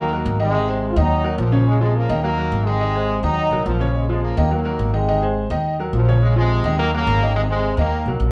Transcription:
Already playing: upright bass D#2, trombone section D#3 A#3
0.12 grand piano F#3 F#4 A#4
0.25 upright bass G#1
0.39 trombone section C3 G#3, grand piano D#3 D#4 D#5
0.54 grand piano D#3 D#4 D#5
0.68 grand piano G#3 G#4 C5
0.90 trombone section F4
0.96 upright bass D#2, grand piano D#3 D#4 D#5, trombone section F#3 D#4
1.24 grand piano F#3 F#4 A#4
1.38 upright bass A#1, trombone section A#2 F3
1.52 grand piano C#3 C#4 C#5
1.66 trombone section C#3 G#3
1.81 trombone section C3 G#3, grand piano F3 F4 G#4
1.95 trombone section C#3 A#3
2.09 upright bass D#2, grand piano D#3 D#4 D#5
2.23 trombone section D#3 A#3, grand piano F#3 F#4 A#4
2.38 grand piano F#3 F#4 A#4
2.52 upright bass G#1
2.66 trombone section C3 G#3, grand piano D#3 D#4 D#5
2.80 grand piano D#3 D#4 D#5
2.95 grand piano G#3 G#4 C5
3.23 upright bass D#2, grand piano D#3 D#4 D#5, trombone section F#3 D#4
3.51 upright bass C2, grand piano F#3 F#4 A#4
3.66 upright bass A#1, trombone section A#2 F3
3.80 grand piano C#3 C#4 C#5
3.96 trombone section C#3 G#3
4.09 trombone section C3 G#3, grand piano F3 F4 G#4
4.23 trombone section C#3 A#3
4.37 upright bass D#2, grand piano D#3 D#4 D#5
4.51 trombone section D#3 A#3, grand piano F#3 F#4 A#4
4.65 grand piano F#3 F#4 A#4
4.79 upright bass G#1
4.93 trombone section C3 G#3, grand piano D#3 D#4 D#5
5.08 grand piano D#3 D#4 D#5
5.22 grand piano G#3 G#4 C5
5.50 upright bass D#2, grand piano D#3 D#4 D#5
5.79 grand piano F#3 F#4 A#4
5.93 upright bass A#1, trombone section A#2 F3
6.08 grand piano C#3 C#4 C#5
6.22 trombone section C#3 G#3
6.36 trombone section C3 G#3, grand piano F3 F4 G#4
6.64 upright bass D#2, grand piano D#3 D#4 D#5
6.79 trombone section D#3 A#3, grand piano F#3 F#4 A#4
6.94 trombone section C#3 A#3, grand piano F#3 F#4 A#4
7.07 upright bass G#1
7.22 grand piano D#3 D#4 D#5
7.35 trombone section C3 G#3, grand piano D#3 D#4 D#5
7.50 trombone section C3 G#3, grand piano G#3 G#4 C5
7.77 upright bass D#2, grand piano D#3 D#4 D#5, trombone section D#3 A#3
8.06 upright bass C2, grand piano F#3 F#4 A#4
8.20 upright bass A#1

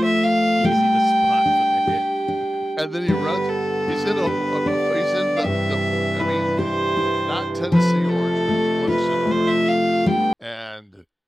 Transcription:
Already playing: steel-string acoustic guitar F3 A3 F4
0.04 fiddle E5
0.24 fiddle F5
0.64 steel-string acoustic guitar G3, fiddle G5
1.46 steel-string acoustic guitar D4
1.87 steel-string acoustic guitar G4
2.28 steel-string acoustic guitar D4
3.08 accordion G2 D3 B3, steel-string acoustic guitar G3, fiddle B4
3.49 fiddle A4
3.88 steel-string acoustic guitar D4
4.27 steel-string acoustic guitar G4, fiddle B4
4.66 steel-string acoustic guitar D4, fiddle D5
5.37 fiddle F5
5.43 steel-string acoustic guitar G2, accordion G2 C3 E3 G3, fiddle E5
6.20 steel-string acoustic guitar E4, fiddle B4
6.58 steel-string acoustic guitar G4, fiddle C5
6.97 steel-string acoustic guitar E4
7.72 accordion F2 C3 A3, steel-string acoustic guitar F3, fiddle B4
8.03 fiddle B4
8.09 fiddle A4
8.49 steel-string acoustic guitar A3
8.88 steel-string acoustic guitar F4, fiddle B4
9.27 steel-string acoustic guitar A3
9.31 fiddle C5
9.47 fiddle E5
9.68 fiddle F5
10.04 accordion G2 D3 B3, steel-string acoustic guitar G3
10.09 fiddle G5

